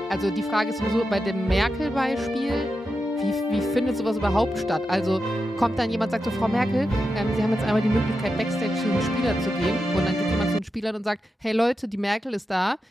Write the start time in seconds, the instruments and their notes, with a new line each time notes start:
Already playing: french horn section F4, viola section A4 C5, violin section A4
0.12 cello section D2, french horn section D4, viola section A4 C5
0.80 cello section D2, french horn section A3, viola section A4 C5
1.14 cello section D2, viola section A4 C5
1.48 double bass section D2, cello section D2, french horn section A#3, viola section G4 A#4, violin section A#4, taiko
1.83 cello section D2, viola section G4 A#4
2.16 cello section D2, viola section G4 A#4, violin section D5
2.50 cello section D2, viola section G4 A#4, violin section C5
2.85 cello section D2, french horn section D4, viola section G4 A#4, violin section A#4
3.19 violin section G4
3.52 cello section D2, viola section A#3 G4, violin section A4
3.86 cello section D2, viola section G4 A#4, violin section A#4
4.20 cello section D2, double bass section D2, french horn section F4, viola section G4 C5, violin section C5
4.54 cello section D2, viola section G4 C5
4.88 cello section G2, french horn section E4, viola section G4 C5
5.22 cello section A2, viola section G4 C5
5.56 cello section G2, viola section G4 C5
5.90 cello section F2
6.23 cello section E2 A#2, french horn section G3, violin section G4, viola section G4 C5
6.57 cello section G2, viola section G4 C5
6.90 double bass section D2, tuba D2, cello section C3, french horn section A3, violin section A4 D5 F5, viola section A4 C5, taiko
7.25 double bass section D2, tuba D2, viola section A4 C5
7.58 double bass section D2, tuba D2, viola section A4 C5
7.92 double bass section D2, tuba D2, viola section A4 C5
8.26 double bass section D2, tuba D2, cello section F3, french horn section C4, viola section A4 C5, violin section C5
8.94 double bass section D2, tuba D2, viola section A4 C5
9.28 double bass section D2, tuba D2, viola section A4 C5
9.61 double bass section D2, tuba D2, cello section F3, french horn section D4, viola section A4 C5, violin section D5
9.95 double bass section D2, tuba D2, viola section A4 C5
10.29 tuba D2, double bass section D2, viola section A4 C5